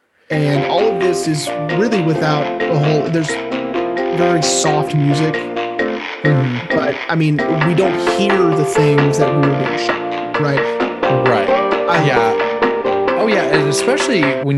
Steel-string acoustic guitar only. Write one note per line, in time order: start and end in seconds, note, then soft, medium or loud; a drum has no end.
0.32 0.54 F3 medium
0.32 0.54 G3 medium
0.32 0.55 C4 medium
0.32 0.54 G4 medium
0.55 0.78 G3 soft
0.55 0.77 C4 soft
0.55 0.77 G4 soft
0.78 1.22 F3 medium
0.78 1.23 G3 medium
0.78 1.23 C4 medium
0.78 1.24 G4 medium
1.24 muted steel-string acoustic guitar stroke soft
1.46 1.68 A#3 soft
1.46 1.68 D4 soft
1.46 1.68 F4 soft
1.69 1.91 F3 medium
1.69 1.91 A#3 medium
1.69 1.91 D4 medium
1.69 1.90 F4 medium
1.92 2.14 A#3 soft
1.92 2.14 D4 soft
1.92 2.13 F4 soft
2.14 2.36 D3 medium
2.14 2.36 A3 medium
2.14 2.37 C4 medium
2.14 2.35 F4 medium
2.36 2.58 A3 soft
2.36 2.59 C4 soft
2.36 2.59 F4 soft
2.59 3.04 D3 medium
2.59 3.04 A3 medium
2.59 3.05 C4 medium
2.59 3.05 F4 medium
3.05 muted steel-string acoustic guitar stroke soft
3.28 3.50 A#3 soft
3.28 3.50 C4 soft
3.28 3.50 E4 soft
3.50 3.72 C3 medium
3.50 3.73 E3 medium
3.50 3.73 A#3 medium
3.50 3.73 C4 medium
3.50 3.72 E4 medium
3.73 3.96 A#3 soft
3.73 3.96 C4 soft
3.73 3.95 E4 soft
3.96 4.18 F3 medium
3.96 4.18 G3 medium
3.96 4.18 C4 medium
3.96 4.17 G4 medium
4.18 4.40 G3 soft
4.18 4.40 C4 soft
4.18 4.41 G4 soft
4.40 4.86 F3 medium
4.40 4.86 G3 medium
4.40 4.87 C4 medium
4.40 4.87 G4 medium
4.87 muted steel-string acoustic guitar stroke medium
5.09 5.32 A#3 soft
5.09 5.32 D4 soft
5.09 5.32 F4 soft
5.32 5.55 F3 medium
5.32 5.55 A#3 medium
5.32 5.55 D4 medium
5.32 5.54 F4 medium
5.55 5.78 A#3 soft
5.55 5.78 D4 soft
5.55 5.78 F4 soft
5.79 5.94 A3 medium
5.79 5.93 C4 medium
5.79 5.94 D4 medium
6.24 6.39 A3 medium
6.24 6.39 C4 medium
6.24 6.39 D4 medium
6.70 6.85 A#3 medium
6.70 6.85 C4 medium
6.70 6.85 E4 medium
7.38 7.53 A#3 medium
7.38 7.53 C4 medium
7.38 7.53 E4 medium
7.61 7.83 C3 medium
7.61 7.83 F3 medium
7.61 7.82 A3 medium
7.61 7.82 C4 medium
7.61 7.81 F4 medium
7.82 8.51 F3 medium
7.82 8.51 A3 medium
7.82 8.51 C4 medium
7.82 8.52 F4 medium
8.51 muted steel-string acoustic guitar stroke medium
8.97 9.19 F3 soft
8.97 9.20 A3 soft
8.97 9.19 C4 medium
8.97 9.19 F4 soft
9.20 9.40 F3 medium
9.20 9.42 A3 medium
9.20 9.43 C4 medium
9.20 9.42 F4 medium
9.41 9.64 F3 medium
9.41 9.65 A#3 medium
9.41 9.65 D4 medium
9.41 9.64 F4 medium
9.65 10.34 A#3 soft
9.65 10.34 D4 medium
9.65 10.33 F4 medium
10.33 muted steel-string acoustic guitar stroke soft
10.79 11.02 F3 soft
10.79 11.02 A#3 soft
10.79 11.03 D4 soft
10.79 11.01 F4 soft
11.02 11.25 A#3 medium
11.02 11.25 D4 medium
11.02 11.25 F4 medium
11.25 11.48 D3 medium
11.25 11.48 G3 medium
11.25 11.48 A#3 medium
11.25 11.47 D4 medium
11.25 11.46 G4 medium
11.48 12.16 G3 medium
11.48 12.16 A#3 medium
11.48 12.16 D4 medium
11.48 12.17 G4 medium
12.16 muted steel-string acoustic guitar stroke medium
12.62 12.84 G3 soft
12.62 12.84 A#3 soft
12.62 12.84 D4 soft
12.62 12.83 G4 medium
12.84 13.07 G3 medium
12.84 13.08 A#3 medium
12.84 13.07 D4 medium
12.84 13.07 G4 medium
13.07 13.30 C3 medium
13.07 13.30 E3 medium
13.07 13.30 G3 medium
13.07 13.30 C4 medium
13.07 13.30 E4 medium
13.31 13.99 E3 medium
13.31 13.99 G3 medium
13.31 14.00 C4 medium
13.31 13.99 E4 medium
13.99 muted steel-string acoustic guitar stroke medium